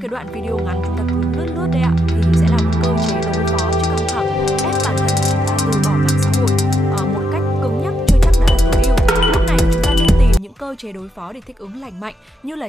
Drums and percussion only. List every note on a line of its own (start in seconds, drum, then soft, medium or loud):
0.09 closed hi-hat medium
0.15 closed hi-hat medium
0.23 closed hi-hat medium
0.28 closed hi-hat soft
0.34 closed hi-hat medium
0.48 closed hi-hat soft
0.59 closed hi-hat loud
0.73 closed hi-hat soft
0.84 closed hi-hat medium
0.98 closed hi-hat soft
1.09 closed hi-hat medium
1.23 closed hi-hat soft
1.34 closed hi-hat soft
1.48 closed hi-hat soft
1.73 closed hi-hat soft
1.84 closed hi-hat medium
1.98 closed hi-hat soft
2.08 closed hi-hat medium
2.23 closed hi-hat soft
2.34 closed hi-hat medium
2.48 closed hi-hat soft
2.58 closed hi-hat loud
2.73 closed hi-hat soft
2.84 closed hi-hat medium
2.98 closed hi-hat soft
3.00 closed hi-hat soft
3.02 closed hi-hat soft
3.04 closed hi-hat soft
3.06 closed hi-hat soft
3.09 closed hi-hat medium
3.23 closed hi-hat soft
3.34 closed hi-hat soft
3.48 closed hi-hat soft
3.59 closed hi-hat medium
3.73 closed hi-hat soft
3.84 closed hi-hat medium
3.98 closed hi-hat soft
4.09 closed hi-hat medium
4.48 closed hi-hat soft
4.59 closed hi-hat medium
4.73 closed hi-hat soft
4.75 closed hi-hat soft
4.80 closed hi-hat soft
4.84 closed hi-hat medium
4.98 closed hi-hat soft
5.08 closed hi-hat medium
5.17 closed hi-hat medium
5.23 closed hi-hat soft
5.25 closed hi-hat medium
5.28 closed hi-hat soft
5.31 closed hi-hat soft
5.47 closed hi-hat soft
5.59 closed hi-hat medium
5.73 closed hi-hat soft
5.84 closed hi-hat medium
6.09 closed hi-hat medium
6.23 closed hi-hat soft
6.34 closed hi-hat medium
6.48 closed hi-hat soft
6.59 closed hi-hat medium
6.73 closed hi-hat soft
6.98 closed hi-hat soft
8.09 closed hi-hat medium
8.23 kick loud
8.23 closed hi-hat soft
8.34 closed hi-hat medium
8.48 kick loud
8.48 closed hi-hat soft
8.48 claves medium
8.59 closed hi-hat medium
8.73 kick loud
8.73 closed hi-hat soft
8.84 closed hi-hat medium
8.98 kick loud
8.98 closed hi-hat soft
9.09 cross-stick loud
9.09 closed hi-hat medium
9.16 closed hi-hat soft
9.23 claves medium
9.34 kick loud
9.34 closed hi-hat soft
9.48 closed hi-hat soft
9.59 kick loud
9.59 closed hi-hat medium
9.73 closed hi-hat soft
9.84 kick loud
9.84 closed hi-hat medium
9.84 claves soft
9.88 claves soft
9.92 claves soft
9.98 closed hi-hat soft
9.98 claves soft
10.00 claves soft
10.05 kick loud
10.05 closed hi-hat medium
10.05 claves soft
10.34 closed hi-hat medium